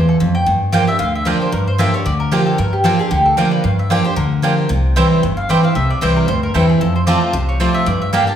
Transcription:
Already playing: E2
0.09 A4
0.20 F2
0.35 G5
0.46 G2
0.72 F3 A#3 D4 F4 G4 D5 G5
0.87 D4 G4 E5
0.99 D2 D3 F5
1.15 E5
1.25 F3 A#3 D4 F4 G4 D5 G5
1.42 C5
1.52 G2 A#4
1.67 C5
1.78 F3 A#3 D4 F4 G4 D5 E5 G5
1.94 D4 G4 C#5
2.06 D2 D3 D5
2.20 A#4
2.32 F3 A#3 D4 F4 G4 D5 G5
2.46 A4
2.58 G2 A#4
2.73 G4
2.84 F3 A#3 D4 F4 G4 A4 D5 G5
2.99 D4 G4 G#4
3.11 D2 D3 G4
3.25 A4
3.37 F3 A#3 D4 F4 G4 A#4 D5 G5
3.51 B4
3.64 G2 F5
3.79 E5
3.90 F3 A#3 D4 F4 G4 D5 G5
4.04 D4 G4 C5
4.16 D2 D3 A#4
4.42 F3 A#3 D4 F4 G4 D5 G5
4.69 C2 C3
4.96 E3 G3 C4 E4 C5 G5
5.23 G1 G2
5.37 F5
5.49 E3 G3 C4 E4 C5 D5 G5
5.63 C4 E4 F5
5.75 C2 C3 E5
5.90 D5
6.01 C2 E3 G3 C4 E4 C5 G5
6.16 A#4
6.28 D2 G2 C5
6.43 A#4
6.54 E2 E3 G3 C4 E4 A4 C5 G5
6.69 G#4
6.81 F2 A4
6.96 C5
7.07 F3 A3 C4 F4 C5 D5 A5
7.21 B4
7.33 C2 C3 C5
7.49 C#5
7.60 F3 A3 C4 F4 C5 D5 A5
7.74 E5
7.86 G2 D5
8.02 E5
8.13 G3 A#3 D4 G4 D5 F5 G5
8.27 D4 G4 A5

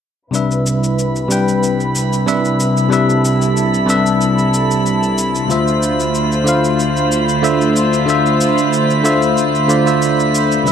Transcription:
0.31 C2 C3 G3 D4 E4 B4 B5, cabasa
0.35 E5
0.51 cabasa
0.66 cabasa
0.84 cabasa
0.99 cabasa
1.16 cabasa
1.28 C3 G3 D4 B4, cabasa
1.32 G5
1.48 cabasa
1.63 cabasa
1.80 cabasa
1.95 cabasa
2.13 cabasa
2.26 C3 G3 D4 B4 E5, cabasa
2.45 cabasa
2.60 cabasa
2.77 cabasa
2.89 C3 G3 D4 A4 B4, cabasa
2.93 E5
3.10 cabasa
3.25 cabasa
3.42 cabasa
3.57 cabasa
3.74 cabasa
3.86 C3 G3 D4 B4, cabasa
3.90 E5
4.06 cabasa
4.21 cabasa
4.38 cabasa
4.54 cabasa
4.71 cabasa
4.86 cabasa
5.03 cabasa
5.18 cabasa
5.35 cabasa
5.47 D2 D3 A3 F4 C5, cabasa
5.52 E5
5.67 cabasa
5.83 cabasa
6.00 cabasa
6.15 cabasa
6.32 cabasa
6.44 D3 A3 F4 C5, cabasa
6.49 F5
6.64 cabasa
6.80 cabasa
6.97 cabasa
7.12 cabasa
7.29 cabasa
7.42 D3 A3 F4 C5 E5, cabasa
7.61 cabasa
7.76 cabasa
7.93 cabasa
8.06 D3 A3 F4 C5, cabasa
8.10 E5
8.26 cabasa
8.41 cabasa
8.58 cabasa
8.73 cabasa
8.90 cabasa
9.04 D3 A3 F4 C5 E5, cabasa
9.22 cabasa
9.38 cabasa
9.55 cabasa
9.68 D3 A3 F4 C5 D5, cabasa
9.85 D3 A3 F4 C5 E5, cabasa
10.02 cabasa
10.20 cabasa
10.35 cabasa
10.52 cabasa
10.64 C2 C3 G3 D4 E4 B4, cabasa
10.68 E5

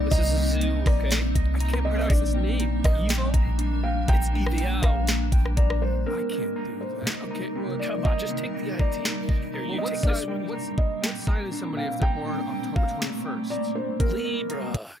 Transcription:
Already playing: C3 G3 A#3 C4 D#4 D#5 A#5
0.11 C2 D#5 A#5, kick, closed hi-hat
0.36 C4
0.61 D#5, closed hi-hat
0.86 A#1 D5 A#5, kick, cross-stick, open hi-hat
1.11 snare, closed hi-hat
1.35 C2 D#5, kick, closed hi-hat
1.60 A#5, closed hi-hat
1.73 cross-stick
1.85 C4 D#5
2.09 A#1 G3 D4 D5, kick, closed hi-hat
2.34 G5
2.60 A#5, closed hi-hat
2.84 A#1 D#5, kick, cross-stick, closed hi-hat
3.09 G5, snare, closed hi-hat
3.34 A#1 A#5, kick, closed hi-hat
3.58 D4, closed hi-hat
3.83 F5 G5
4.08 A#1 G5 A#5, kick, closed hi-hat
4.33 D4
4.46 cross-stick
4.58 G5, closed hi-hat
4.82 A#1 F5 A#5, kick, cross-stick, closed hi-hat
5.07 snare, closed hi-hat
5.32 A#1 G5, kick, closed hi-hat
5.46 cross-stick
5.57 A#1 D5 A#5, kick, closed hi-hat
5.70 cross-stick
5.82 D4 C5
6.06 C3 G3 A#3 C4 D#4 A#4
6.32 D#5
6.56 A#5
6.81 C5
7.06 D#5, snare
7.31 A#5
7.55 C4
7.79 D5 D#5
8.05 D#5 A#5, kick
8.30 C4
8.55 D#5
8.79 D5 A#5, kick
9.05 snare
9.29 D#5, kick
9.54 A#5
9.78 C4 D#5
10.03 A#2 C4 D4 D5, kick
10.28 G5
10.53 A#5
10.78 D#5, kick
11.02 G5, snare
11.27 A#5, kick
11.52 D4
11.77 F5 G5
12.02 A3 G5 A#5, kick
12.26 D4
12.51 G5
12.76 F5 A#5, kick
13.02 snare
13.25 G5
13.50 D5 A#5
13.75 D4 C5
14.00 C3 C4 D#4 A#4, kick, closed hi-hat
14.25 D#5
14.50 A#5, closed hi-hat
14.74 C5, kick, closed hi-hat

